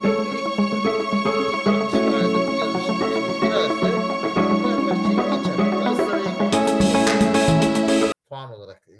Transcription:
Already playing: A3 C#4 E4 C#5 G#5 C#6
0.04 G#3 G#4 A4 C#5
0.18 A3
0.31 C#4, muted clean electric guitar stroke
0.46 E4
0.58 G#3
0.72 A3, muted clean electric guitar stroke
0.85 C#4 G#4 A4 E5
1.00 E4
1.12 G#3, muted clean electric guitar stroke
1.25 A3 G#4 A4 C#5
1.40 C#4
1.54 E4
1.66 G#3 G#4 A4 E5
1.81 A3
1.93 A3 C#4 E4 F#4 A4 C#5 E5
2.08 E4
2.21 F#3
2.35 A3
2.47 C#4, muted clean electric guitar stroke
2.62 E4
2.75 F#3
2.88 A3, muted clean electric guitar stroke
3.01 C#4 F#4 A4 E5
3.16 E4
3.28 F#3, muted clean electric guitar stroke
3.42 A3 F#4 A4 E5
3.56 C#4
3.70 E4
3.82 F#3 F#4 A4 E5
3.97 A3
4.09 C#4, muted clean electric guitar stroke
4.23 E4, muted clean electric guitar stroke
4.36 F#3 G#3 D4 E4 F#4 G#4 C#5 D5 E5 C#6
4.51 G#3
4.63 B3, muted clean electric guitar stroke
4.78 C#4
4.91 F#3
5.04 G#3, muted clean electric guitar stroke
5.17 B3 F#4 G#4 C#5 D5 E5
5.32 C#4
5.44 F#3, muted clean electric guitar stroke
5.58 G#3 F#4 G#4 C#5 D5 E5
5.72 F#4
5.86 B3
5.98 E4 F#4 G#4 C#5 D5 E5
6.13 E4
6.25 F#3, muted clean electric guitar stroke
6.39 G#3, muted clean electric guitar stroke
6.52 G#3 A3 C#4 E4 G#4 A4 C#5 E5 G#5, closed hi-hat
6.67 A3, closed hi-hat
6.80 C#4, open hi-hat, high conga
6.94 A3 C#4 E4 C#5 G#5
7.06 G#3 G#4 A4 E5, clap, closed hi-hat
7.21 A3, closed hi-hat, muted conga
7.34 A3 C#4 E4 C#5 G#5, open hi-hat
7.48 E4, closed hi-hat, low conga
7.60 G#3, muted clean electric guitar stroke, closed hi-hat
7.74 A3, muted clean electric guitar stroke, closed hi-hat
7.88 A3 C#4 E4 G#4 C#5, open hi-hat
8.01 E4 G#4 A4 C#5

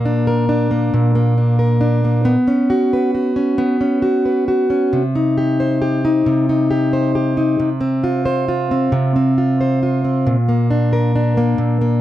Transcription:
Already playing: A#2 A#3
0.05 D4
0.27 A#4
0.49 D4
0.71 A#3
0.94 A#2
1.15 A#3
1.38 D4
1.59 A#4
1.81 D4
2.04 A#3
2.25 B3
2.48 C#4
2.70 F#4
2.93 B4
3.15 F#4
3.36 C#4
3.58 B3
3.81 C#4
4.02 F#4
4.25 B4
4.48 F#4
4.70 C#4
4.93 C3
5.16 D#4
5.38 G4
5.60 C5
5.82 G4
6.05 D#4
6.26 C3
6.49 D#4
6.71 G4
6.93 C5
7.15 G4
7.37 D#4
7.60 C3
7.81 C4
8.04 F4
8.26 C5
8.48 F4
8.71 C4
8.92 C3
9.16 C4
9.38 F4
9.61 C5
9.83 F4
10.04 C4
10.27 A#2
10.49 A#3
10.71 D4
10.93 A#4
11.15 D4
11.37 A#3
11.58 A#2
11.81 A#3

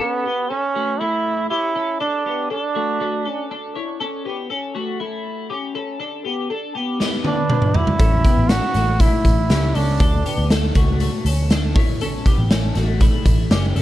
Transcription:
0.00 B3 C#4 A4
0.25 B3 G4
0.49 C#4 A4
0.76 A3 F#4
1.00 A3 E4
1.50 C#4 E4 G4
1.76 C#4 A4
2.00 D4 A4
2.26 B3 G4
2.50 D4 A4
2.75 A3 F#4
3.00 A3 F#4
3.25 C#4 A4
3.51 D4 A4
3.75 E4 C#5
4.00 C#4 A4
4.25 B3 G4
4.50 C#4 A4
4.75 A3 F#4
5.00 A3 E4
5.50 C#4 G4
5.75 C#4 A4
6.00 D4 A4
6.25 B3 G4
6.50 D4 A4
6.75 B3 G4
7.00 B3 G4, snare
7.24 D4 B4, high tom
7.50 D4 B4, mid tom
7.62 mid tom
7.74 E4 F#4 D5, floor tom
7.87 floor tom
7.99 A1 C#4 A4, kick, closed hi-hat
8.25 B3 G4, kick, closed hi-hat
8.38 A1
8.49 C#4 F#4 A4, snare, closed hi-hat
8.74 A1 A3 F#4, snare, closed hi-hat
9.00 A3 E4, kick, closed hi-hat
9.25 A1, kick, closed hi-hat
9.50 C#2 C#4 G4, snare, closed hi-hat
9.75 C#2 C#4 D4 A4, open hi-hat
10.00 D2 D4 A4, kick, closed hi-hat
10.26 B3 G4, closed hi-hat
10.38 D2
10.50 D4 A4, snare, closed hi-hat
10.75 C#2 A3 F#4, kick, closed hi-hat
11.00 A3 F#4, closed hi-hat
11.25 D2 C#4 A4, closed hi-hat
11.50 D4 A4, snare, closed hi-hat
11.76 A1 E4 C#5, kick, open hi-hat
12.01 C#4 A4, closed hi-hat
12.26 B3 G4, kick, closed hi-hat
12.38 A1
12.51 C#4 A4, snare, closed hi-hat
12.75 A1 A3 F#4, snare, closed hi-hat
13.00 A3 E4, kick, closed hi-hat
13.25 A1, kick, closed hi-hat
13.51 F#1 C#4 G4, snare, closed hi-hat
13.75 F#1 C#4 A4, open hi-hat

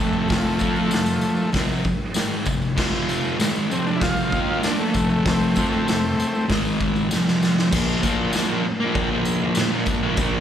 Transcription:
Already playing: F2 C3 A3
0.00 F3
0.13 tambourine
0.28 F3 A3, kick, open hi-hat, tambourine
0.32 snare
0.59 F3 C4 F4, kick, tambourine
0.76 tambourine
0.90 F2 C3, snare, open hi-hat, tambourine
1.06 tambourine
1.21 muted distorted electric guitar stroke, tambourine
1.36 tambourine
1.52 F2 C3 F3, kick, snare, open hi-hat, tambourine
1.69 tambourine
1.84 muted distorted electric guitar stroke, kick, tambourine
2.14 G#2 D#3 G#3, snare, open hi-hat, tambourine
2.45 F2 C3, kick, tambourine
2.62 tambourine
2.76 F2 C3 F3, kick, snare, crash, tambourine
3.09 tambourine
3.25 tambourine
3.39 G#2 D#3 G#3, snare, open hi-hat, tambourine
3.55 tambourine
3.69 F2 C3 F3 C4, tambourine
3.86 D4, tambourine
3.96 E4
4.01 F4, kick, snare, open hi-hat, tambourine
4.17 tambourine
4.31 D#3 A#3 D#4, kick, tambourine
4.63 A#2 F3 A#3 D4, snare, open hi-hat, tambourine
4.80 A3
4.94 F2 C3 F3, kick, tambourine
5.10 tambourine
5.25 A3 C4, kick, snare, open hi-hat, tambourine
5.41 tambourine
5.56 F3 C4 F4, kick, tambourine
5.72 tambourine
5.87 F2 C3, snare, open hi-hat, tambourine
6.18 muted distorted electric guitar stroke, tambourine
6.35 tambourine
6.48 G#2 D#3 G#3, kick, snare, open hi-hat, tambourine
6.65 tambourine
6.80 kick, tambourine
6.96 tambourine
7.10 F2 C3 F3, snare, tambourine
7.27 snare, tambourine
7.42 snare, tambourine
7.58 snare, tambourine
7.71 A#2 F3, kick, crash, tambourine
7.76 A#3
8.02 A#2 F3, kick, tambourine
8.07 A#3
8.32 A#2 F3, snare, tambourine, crash
8.37 A#3
8.48 A#3
8.53 F3
8.65 muted distorted electric guitar stroke
8.80 A#3
8.85 F3
8.95 kick, crash
9.11 A#3
9.15 F3
9.25 tambourine
9.42 A#3
9.46 F3
9.55 A#2, snare, tambourine, crash
9.60 F3 A#3
9.72 A#3
9.77 F3
9.86 A#2 F3, kick, tambourine
9.91 A#3
10.02 A#3
10.07 F3
10.16 A#2 F3, kick, tambourine, crash
10.21 A#3

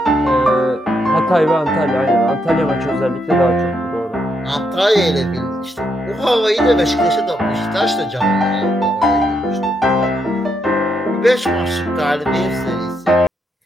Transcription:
0.05 D2 D3 A4 A5
0.26 C5 C6
0.46 A3 C4 F#4 D5 D6
0.86 A1 A2
1.05 C5 C6
1.26 A3 C4 F#4
1.47 A#4 A#5
1.66 G1 G2 A4 A5
1.88 G4 G5
2.07 G3 A#3 D4 F4 F5
2.28 G4 G5
2.48 C2 C3 E4 E5
2.69 G4 G5
2.88 G3 C4 E4 E5
3.30 F2 F3 F4 C5 F5
3.72 A3 C4
4.13 C2 C3
4.54 A3 C4
4.95 F2 F3
5.36 A3 C4
5.77 C2 C3
6.18 A3 C4
6.58 D2 D3 F4 A4 D5
6.98 A3 D4 F4 A4 D5 F5
7.39 A1 A2
7.80 A3 D4 F4 G5
8.20 G1 G2 A5
8.41 G5
8.62 G3 B3 F4
8.82 A5
9.02 D2 D3 F5 G5 B5
9.21 G5
9.43 G3 B3 F4
9.63 A5
9.82 C2 C3 C5 E5 G5
10.03 E5
10.24 G3 A#3 E4
10.45 D5
10.64 G1 G2 E4 G4 C5
11.05 G3 A#3 E4
11.45 F2 F3
11.85 F3 A3 C4
12.26 C2 C3
12.66 F3 A3 C4
13.06 F2 F3 A4 C5 D#5

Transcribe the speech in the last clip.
Ee, Hatay ve Antalya aynen. Antalya maçı özellikle daha çoktu doğru. Antalya ile bir işte o havayı da Beşiktaş'a da Beşiktaş da camialar bu havaya girmiş durumda. Bir beş maçlık galibiyet serisi